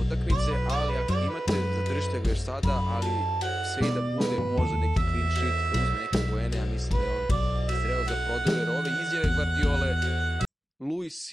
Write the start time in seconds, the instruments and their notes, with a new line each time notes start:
Already playing: fingered electric bass B1
0.30 fingered electric bass B1, harmonica D5, kick, ride
0.52 harmonica B4
0.69 harmonica D5, ride
0.90 harmonica B4
1.08 fingered electric bass F#2, harmonica D5, ride
1.29 harmonica B4
1.47 fingered electric bass F#2, harmonica B4, snare, ride
1.86 ride
2.25 kick, snare, ride
2.63 fingered electric bass F#2, harmonica B5, kick, ride
3.02 harmonica A5, ride
3.41 harmonica F#5, ride
3.81 fingered electric bass B2, harmonica D5, snare
4.20 harmonica B4, snare
4.38 mid tom
4.57 fingered electric bass D#2, harmonica A4, floor tom
4.96 fingered electric bass E2, harmonica E5, kick, ride
5.35 ride
5.74 fingered electric bass B1, ride
6.12 fingered electric bass B1, snare, ride
6.52 ride
6.91 harmonica B4, kick, ride
7.29 fingered electric bass B1, harmonica D5, kick, ride
7.69 harmonica E5, ride
8.08 harmonica F#5, ride
8.46 fingered electric bass E3, snare, ride
8.85 ride
9.24 fingered electric bass E2, kick, ride
9.63 fingered electric bass E2, kick, ride
10.02 ride
10.41 fingered electric bass B1, harmonica E5, ride